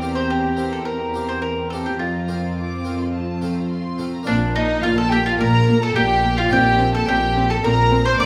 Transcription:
0.00 1.95 E2 medium
0.00 1.96 E2 soft
0.00 0.42 A#3 soft
0.00 1.96 C4 soft
0.00 0.42 C4 soft
0.00 1.99 G4 medium
0.00 0.43 G4 soft
0.00 0.13 D5 medium
0.00 1.98 A#5 medium
0.15 0.29 C5 medium
0.30 0.69 G4 medium
0.57 0.77 A#3 soft
0.57 0.78 C4 soft
0.57 0.78 G4 soft
0.73 0.85 A4 medium
0.85 1.25 A#4 medium
1.14 1.55 A#3 soft
1.14 1.56 C4 soft
1.14 1.56 G4 soft
1.29 1.41 C5 medium
1.42 1.69 A#4 medium
1.70 1.93 A#3 soft
1.70 1.93 C4 soft
1.70 1.93 G4 soft
1.70 1.84 A4 medium
1.86 1.99 G4 medium
1.99 4.03 F2 soft
1.99 4.07 F2 soft
1.99 4.03 C4 soft
1.99 4.03 F4 soft
1.99 3.66 F4 medium
1.99 2.50 A#5 soft
2.28 2.69 A#3 soft
2.28 2.70 C4 soft
2.28 2.70 F4 soft
2.57 2.97 D6 medium
2.85 3.05 A#3 soft
2.85 3.05 C4 soft
2.85 3.06 F4 soft
3.00 3.14 C6 soft
3.14 3.56 A5 soft
3.41 3.83 A3 soft
3.41 3.83 C4 soft
3.41 3.83 F4 soft
3.57 3.71 A#5 soft
3.71 4.12 C6 medium
3.98 4.19 A3 soft
3.98 4.19 C4 soft
3.98 4.19 F4 soft
4.15 4.28 A#5 soft
4.23 6.45 A#3 medium
4.23 6.46 D4 medium
4.23 4.53 D4 medium
4.23 4.35 D4 medium
4.23 6.47 F4 medium
4.27 4.77 A#1 medium
4.27 4.74 A#2 medium
4.27 4.77 A#2 medium
4.27 4.35 A#3 medium
4.27 4.36 D5 medium
4.55 4.64 A#3 medium
4.55 4.83 D#4 medium
4.55 4.82 D#4 medium
4.55 4.83 D#5 medium
4.82 5.33 A#1 medium
4.82 5.30 A#2 medium
4.82 5.33 A#2 medium
4.82 4.92 A#3 medium
4.82 4.88 F4 medium
4.82 4.96 F4 medium
4.82 4.97 F5 loud
4.97 5.11 A4 medium
4.97 5.12 A5 loud
5.11 5.19 A#3 medium
5.11 5.25 G4 medium
5.11 5.26 G5 loud
5.25 5.39 F4 medium
5.25 5.31 F5 medium
5.39 5.89 A#1 medium
5.39 5.86 A#2 medium
5.39 5.89 A#2 medium
5.39 5.48 A#3 medium
5.39 5.81 A#4 medium
5.39 5.79 A#4 medium
5.39 5.81 A#5 loud
5.69 5.77 A#3 medium
5.82 5.96 A4 medium
5.82 5.95 A4 medium
5.82 5.96 A5 medium
5.95 6.45 A#1 medium
5.95 6.45 A#2 medium
5.95 6.42 A#2 medium
5.95 6.04 A#3 medium
5.95 6.37 G4 medium
5.95 6.35 G4 medium
5.95 6.37 G5 loud
6.24 6.32 A#3 medium
6.38 6.51 F4 medium
6.38 6.52 F4 medium
6.38 6.52 F5 medium
6.49 7.01 A#1 medium
6.49 7.01 A#2 medium
6.49 6.98 A#2 medium
6.49 8.25 C4 medium
6.49 6.60 C4 medium
6.49 8.25 D#4 medium
6.49 6.94 G4 medium
6.49 6.91 G4 medium
6.49 6.93 G5 loud
6.79 6.87 C4 medium
6.94 7.08 A4 medium
6.94 7.07 A4 medium
6.94 7.07 A5 medium
7.06 7.57 A#1 medium
7.06 7.53 A#2 medium
7.06 7.57 A#2 medium
7.06 7.16 C4 medium
7.06 7.50 G4 medium
7.06 7.47 G4 medium
7.06 7.50 G5 loud
7.36 7.44 C4 medium
7.49 7.64 A4 medium
7.49 7.63 A4 medium
7.49 7.55 A5 loud
7.63 8.13 A#1 medium
7.63 8.13 A#2 medium
7.63 8.10 A#2 medium
7.63 7.73 C4 medium
7.63 8.05 A#4 medium
7.63 8.03 A#4 medium
7.63 8.05 A#5 loud
7.91 7.99 C4 medium
8.05 8.19 C5 medium
8.05 8.20 C5 medium
8.05 8.20 C6 loud
8.18 8.25 A#1 medium
8.18 8.25 A#2 medium
8.18 8.25 C4 medium
8.18 8.25 D5 medium
8.18 8.25 D5 loud
8.18 8.25 D6 loud

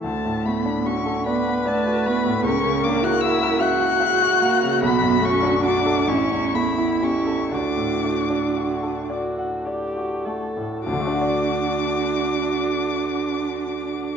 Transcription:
0.04 2.42 D2 medium
0.04 0.47 A3 medium
0.04 0.47 A5 medium
0.25 0.58 A2 soft
0.46 0.79 A3 soft
0.46 0.86 B3 medium
0.46 0.87 B5 medium
0.66 0.99 D4 medium
0.84 1.29 C#4 medium
0.84 1.19 F#4 medium
0.84 1.26 C#6 medium
1.06 1.39 A4 medium
1.26 1.65 B3 medium
1.26 2.47 B4 medium
1.26 1.59 D5 medium
1.26 1.68 B5 medium
1.48 1.80 F#5 medium
1.65 2.08 A3 medium
1.65 1.98 D5 medium
1.65 2.07 A5 medium
1.86 2.18 F#4 medium
2.06 2.38 A3 medium
2.06 2.46 B3 medium
2.06 2.44 B5 medium
2.25 2.45 A2 medium
2.43 4.78 C#2 medium
2.43 2.83 C#4 medium
2.43 3.63 A#4 medium
2.43 2.85 C#6 loud
2.64 2.96 C#3 medium
2.84 3.15 A#3 medium
2.84 3.05 D4 medium
2.84 3.05 D6 loud
3.02 3.34 E4 medium
3.02 3.25 F#4 medium
3.02 3.23 F#6 loud
3.21 3.61 E4 loud
3.21 3.54 F#4 medium
3.21 3.62 E6 loud
3.42 3.74 A#4 medium
3.60 4.81 F#4 loud
3.60 6.08 F#4 loud
3.60 3.93 E5 medium
3.60 4.83 F#6 loud
3.80 4.13 F#5 medium
4.00 4.34 E5 medium
4.21 4.55 F#4 medium
4.42 4.75 A#3 medium
4.63 4.83 C#3 medium
4.81 6.05 B1 medium
4.81 5.24 B3 loud
4.81 5.27 B5 loud
5.01 5.35 F#2 medium
5.21 5.56 A3 medium
5.21 5.62 C#4 loud
5.21 5.65 C#6 loud
5.42 5.77 D4 medium
5.62 6.09 D4 medium
5.62 5.99 F#4 medium
5.62 6.09 D6 loud
5.86 6.09 A4 medium
6.08 7.48 A1 medium
6.08 6.55 C#4 medium
6.08 7.53 E4 medium
6.08 6.56 C#6 loud
6.31 6.69 E2 medium
6.53 6.93 A3 medium
6.53 7.03 B3 medium
6.53 7.05 B5 medium
6.78 7.17 E4 medium
7.01 7.51 C#4 medium
7.01 7.42 G4 medium
7.01 7.55 C#6 medium
7.26 7.52 A4 medium
7.51 10.80 D2 medium
7.51 9.07 D4 medium
7.51 8.99 F#4 medium
7.51 9.11 D6 medium
7.77 8.19 A2 soft
8.04 8.46 A3 soft
8.30 8.73 D4 soft
8.57 9.00 F#4 soft
8.83 9.27 A4 soft
9.09 9.67 F#4 medium
9.09 9.55 D5 soft
9.38 9.84 F#5 soft
9.66 10.26 G4 medium
9.66 10.14 D5 soft
9.96 10.44 F#4 soft
10.25 10.73 A3 soft
10.25 10.84 A4 medium
10.56 10.85 A2 soft
10.84 14.16 D2 medium
10.84 14.16 D4 medium
10.84 14.16 F#4 medium
10.84 14.16 D6 loud
10.93 14.16 D3 medium
11.00 14.16 A3 medium
11.07 14.16 D4 medium
11.14 14.16 F#4 medium
11.21 14.16 D5 medium

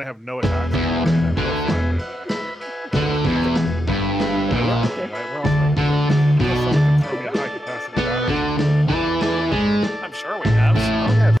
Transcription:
0.42 0.73 E1 medium
0.42 0.69 E2 medium
0.42 0.66 B4 loud
0.42 0.67 E5 loud
0.42 0.68 G#5 loud
0.42 kick loud
0.42 snare loud
0.42 ride medium
0.71 1.04 E1 medium
0.71 1.03 E2 loud
0.71 0.97 B4 medium
0.71 0.97 E5 medium
0.71 0.98 G#5 medium
0.71 kick loud
0.71 ride medium
1.03 1.35 E1 medium
1.03 1.31 E2 medium
1.03 1.28 B4 medium
1.03 1.28 E5 medium
1.03 1.29 G#5 medium
1.03 snare loud
1.03 ride loud
1.35 1.67 D2 loud
1.35 1.68 D3 loud
1.35 1.60 B4 medium
1.35 1.60 E5 medium
1.35 1.61 G#5 medium
1.35 kick loud
1.35 ride medium
1.65 1.94 E2 medium
1.65 1.91 B4 loud
1.65 1.91 E5 loud
1.65 1.91 G#5 loud
1.65 snare loud
1.65 ride loud
1.71 1.99 E1 medium
1.98 2.23 B4 medium
1.98 2.24 E5 medium
1.98 2.24 F#5 medium
1.98 ride medium
2.28 2.53 B4 medium
2.28 2.54 E5 medium
2.28 2.54 B5 loud
2.28 snare loud
2.28 ride loud
2.60 2.85 B4 medium
2.60 2.85 E5 medium
2.60 2.86 G#5 medium
2.60 ride medium
2.91 3.23 D2 medium
2.91 3.16 B4 loud
2.91 3.17 E5 medium
2.91 3.18 F#5 loud
2.91 kick loud
2.91 snare loud
2.91 ride loud
2.95 3.25 D3 loud
3.24 3.54 E1 medium
3.24 3.56 E2 loud
3.24 3.49 B4 medium
3.24 3.49 E5 medium
3.24 3.50 G#5 medium
3.24 kick loud
3.24 ride medium
3.53 3.86 E1 medium
3.53 3.79 B4 medium
3.53 3.79 E5 medium
3.53 3.80 G#5 medium
3.53 snare loud
3.53 ride loud
3.58 3.82 E2 medium
3.87 4.47 G1 loud
3.87 4.50 G2 loud
3.87 4.12 B4 medium
3.87 4.12 E5 medium
3.87 4.12 B5 medium
3.87 kick loud
3.87 ride medium
4.19 4.43 B4 loud
4.19 4.44 E5 loud
4.19 4.45 B5 loud
4.19 snare loud
4.19 ride medium
4.48 4.80 A#1 medium
4.48 4.82 A#2 loud
4.48 4.74 B4 medium
4.48 4.65 E5 medium
4.48 4.74 G#5 medium
4.48 kick loud
4.48 ride medium
4.66 4.81 F#5 medium
4.81 5.05 B4 medium
4.81 5.05 E5 medium
4.81 5.06 G#5 loud
4.81 snare loud
4.81 ride loud
5.13 5.37 B4 medium
5.13 5.37 E5 medium
5.13 5.38 G#5 medium
5.13 5.43 B5 medium
5.13 ride medium
5.43 5.74 D2 medium
5.43 5.70 D3 medium
5.43 5.68 A4 loud
5.43 5.69 D5 loud
5.43 5.69 A5 loud
5.43 kick loud
5.43 snare loud
5.43 ride medium
5.77 6.06 D2 medium
5.77 6.07 D3 loud
5.77 6.01 A4 medium
5.77 6.02 D5 medium
5.77 6.01 E5 medium
5.77 kick loud
5.77 ride medium
6.07 6.37 D2 medium
6.07 6.34 D3 medium
6.07 6.31 A4 medium
6.07 6.31 D5 medium
6.07 6.31 A5 medium
6.07 snare loud
6.07 ride loud
6.40 6.69 B1 loud
6.40 6.70 B2 loud
6.40 6.64 A4 medium
6.40 6.64 D5 medium
6.40 6.65 A5 medium
6.40 kick loud
6.40 ride medium
6.71 7.00 D2 medium
6.71 6.97 D3 medium
6.71 6.95 A4 loud
6.71 6.96 D5 loud
6.71 snare loud
6.71 ride loud
6.76 6.96 A5 loud
7.01 7.25 A4 medium
7.01 7.25 D5 medium
7.01 7.26 B5 medium
7.01 ride medium
7.33 7.56 A4 medium
7.33 7.57 D5 medium
7.33 7.57 A5 loud
7.33 snare loud
7.33 ride loud
7.60 7.85 A4 medium
7.60 7.87 D5 medium
7.60 7.87 A5 medium
7.66 ride medium
7.92 8.18 A4 loud
7.92 8.18 D5 medium
7.92 8.18 A5 loud
7.92 kick loud
7.92 ride loud
7.97 8.25 B2 medium
7.97 8.26 B3 loud
7.97 snare loud
8.21 8.47 A4 medium
8.21 8.48 D5 medium
8.21 8.49 A5 medium
8.27 8.56 D2 medium
8.27 8.56 D3 loud
8.27 kick loud
8.27 ride medium
8.56 8.87 D2 medium
8.56 8.83 D3 medium
8.56 8.81 A4 medium
8.56 8.81 D5 medium
8.56 8.82 A5 medium
8.56 snare loud
8.56 ride loud
8.88 9.48 E2 medium
8.88 9.50 E3 loud
8.88 kick loud
8.88 ride medium
8.93 9.15 A4 medium
8.93 9.15 D5 medium
8.93 9.15 A5 medium
9.21 9.45 A4 loud
9.21 9.45 D5 medium
9.21 9.45 A5 loud
9.21 snare loud
9.21 ride medium
9.52 9.81 G#2 medium
9.52 9.82 G#3 loud
9.52 9.76 A4 medium
9.52 9.76 D5 medium
9.52 9.76 B5 medium
9.52 kick loud
9.52 ride medium
9.82 10.07 A4 medium
9.82 10.07 D5 medium
9.82 10.07 A5 loud
9.82 snare loud
9.82 ride medium
10.12 10.37 A4 medium
10.12 10.37 D5 medium
10.12 10.38 A5 medium
10.12 ride medium
10.41 10.67 A4 loud
10.41 10.67 E5 loud
10.41 10.67 A5 loud
10.45 10.74 A1 medium
10.45 10.71 A2 medium
10.45 kick loud
10.45 snare loud
10.45 crash loud
10.73 11.06 A1 loud
10.73 11.06 A2 loud
10.73 10.99 A4 medium
10.73 10.99 E5 medium
10.73 10.99 A5 medium
10.73 kick loud
10.73 ride medium
11.04 11.37 A1 medium
11.04 11.33 A2 medium
11.04 11.30 A4 medium
11.04 11.30 E5 medium
11.04 11.31 A5 medium
11.04 ride loud
11.09 snare loud
11.34 11.38 A4 medium

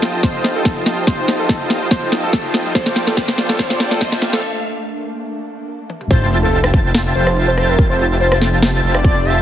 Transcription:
0.00 0.21 F1 medium
0.00 2.71 F3 medium
0.00 2.72 D#4 medium
0.00 0.22 F4 medium
0.00 2.72 G4 medium
0.00 2.71 A4 medium
0.00 0.22 C5 medium
0.00 0.22 D#5 medium
0.00 0.22 G5 medium
0.00 0.22 A5 loud
0.00 snare medium
0.00 closed hi-hat medium
0.00 riser medium
0.23 1.05 F1 medium
0.23 1.05 F4 medium
0.23 1.05 C5 medium
0.23 0.39 C5 loud
0.23 1.05 D#5 medium
0.23 1.05 G5 medium
0.23 1.05 A5 medium
0.23 kick loud
0.23 snare medium
0.23 closed hi-hat medium
0.44 snare medium
0.44 closed hi-hat medium
0.55 0.71 A4 medium
0.65 kick loud
0.65 snare medium
0.65 closed hi-hat medium
0.76 closed hi-hat medium
0.86 snare medium
0.86 closed hi-hat medium
1.07 1.89 F1 medium
1.07 1.89 F4 medium
1.07 1.89 C5 medium
1.07 1.23 C5 loud
1.07 1.89 D#5 medium
1.07 1.89 G5 medium
1.07 1.89 A5 loud
1.07 kick loud
1.07 snare medium
1.07 closed hi-hat medium
1.28 snare medium
1.28 closed hi-hat medium
1.39 1.55 A4 medium
1.49 kick medium
1.49 snare medium
1.49 closed hi-hat medium
1.60 closed hi-hat soft
1.65 closed hi-hat medium
1.70 snare medium
1.70 closed hi-hat medium
1.91 2.73 F1 loud
1.91 2.73 F4 medium
1.91 2.07 C5 loud
1.91 2.73 C5 medium
1.91 2.73 D#5 medium
1.91 2.73 G5 medium
1.91 2.73 A5 loud
1.91 kick loud
1.91 snare medium
1.91 closed hi-hat medium
2.12 snare medium
2.12 closed hi-hat medium
2.23 2.39 A4 medium
2.33 kick loud
2.33 snare medium
2.33 closed hi-hat medium
2.44 closed hi-hat medium
2.54 snare medium
2.54 closed hi-hat medium
2.75 3.15 A#1 loud
2.75 6.07 A3 medium
2.75 6.07 A#3 medium
2.75 6.07 D4 medium
2.75 3.15 F4 medium
2.75 3.15 C5 medium
2.75 2.91 C5 loud
2.75 3.15 D5 medium
2.75 3.15 G5 medium
2.75 3.15 A5 loud
2.75 kick loud
2.75 snare medium
2.75 closed hi-hat medium
2.86 snare medium
2.96 snare medium
2.96 closed hi-hat medium
3.07 3.15 A4 medium
3.07 snare medium
3.17 3.57 A#1 medium
3.17 3.57 F4 medium
3.17 3.57 C5 medium
3.17 3.33 C5 loud
3.17 3.57 D5 medium
3.17 3.57 G5 medium
3.17 3.57 A5 loud
3.17 kick loud
3.17 snare medium
3.17 closed hi-hat medium
3.28 snare medium
3.28 closed hi-hat soft
3.33 closed hi-hat medium
3.38 snare medium
3.38 closed hi-hat medium
3.49 3.58 A4 medium
3.49 snare medium
3.59 3.99 A#1 medium
3.59 3.99 F4 medium
3.59 3.75 C5 loud
3.59 3.99 C5 medium
3.59 3.99 D5 medium
3.59 3.99 G5 medium
3.59 3.99 A5 loud
3.59 kick loud
3.59 snare medium
3.59 closed hi-hat medium
3.70 snare medium
3.80 snare loud
3.80 closed hi-hat medium
3.91 3.99 A4 medium
3.91 snare medium
4.01 4.41 A#1 loud
4.01 4.41 F4 medium
4.01 4.17 C5 loud
4.01 4.41 C5 medium
4.01 4.41 D5 medium
4.01 4.41 G5 medium
4.01 4.41 A5 loud
4.01 kick loud
4.01 snare medium
4.01 closed hi-hat medium
4.12 snare medium
4.12 closed hi-hat medium
4.22 snare loud
4.22 closed hi-hat medium
4.33 4.41 A4 loud
4.33 snare medium
5.90 high tom medium
6.01 mid tom medium
6.10 7.14 F1 loud
6.10 9.41 F3 medium
6.10 9.41 C4 medium
6.10 7.13 F4 medium
6.10 9.41 A4 medium
6.10 6.27 C5 loud
6.10 7.13 C5 medium
6.10 9.41 E5 medium
6.10 7.13 E5 medium
6.10 7.13 G5 medium
6.10 7.13 A5 loud
6.10 7.13 A6 loud
6.10 kick loud
6.10 closed hi-hat medium
6.10 crash loud
6.10 sub drop medium
6.32 closed hi-hat medium
6.43 6.58 A4 medium
6.53 closed hi-hat medium
6.64 cross-stick medium
6.64 closed hi-hat medium
6.69 closed hi-hat medium
6.74 kick loud
6.74 closed hi-hat medium
6.94 snare loud
6.94 closed hi-hat medium
7.15 7.77 F1 loud
7.15 7.76 F4 loud
7.15 7.32 C5 loud
7.15 7.76 C5 medium
7.15 7.76 E5 medium
7.15 7.76 G5 medium
7.15 7.76 A5 loud
7.15 7.76 A6 loud
7.15 closed hi-hat medium
7.27 cross-stick medium
7.37 closed hi-hat medium
7.48 7.70 C5 medium
7.48 closed hi-hat medium
7.58 cross-stick medium
7.58 closed hi-hat medium
7.69 7.79 A#4 medium
7.78 8.81 F1 loud
7.78 8.81 F4 loud
7.78 8.81 C5 medium
7.78 8.81 E5 medium
7.78 8.81 G5 medium
7.78 8.81 A5 loud
7.78 8.81 A6 loud
7.78 kick loud
7.78 closed hi-hat medium
7.90 8.05 C5 medium
7.99 closed hi-hat medium
8.21 8.42 C5 loud
8.21 closed hi-hat medium
8.32 cross-stick medium
8.32 closed hi-hat medium
8.37 closed hi-hat medium
8.41 snare medium
8.41 closed hi-hat medium
8.62 snare loud
8.62 closed hi-hat medium
8.83 9.41 F1 medium
8.83 9.41 F4 medium
8.83 9.41 C5 medium
8.83 9.41 E5 medium
8.83 9.41 G5 medium
8.83 9.41 A5 loud
8.83 9.41 A6 loud
8.83 closed hi-hat medium
8.94 9.27 D5 loud
8.94 cross-stick medium
9.04 kick loud
9.04 closed hi-hat medium
9.16 closed hi-hat medium
9.25 9.37 E5 medium
9.25 closed hi-hat medium

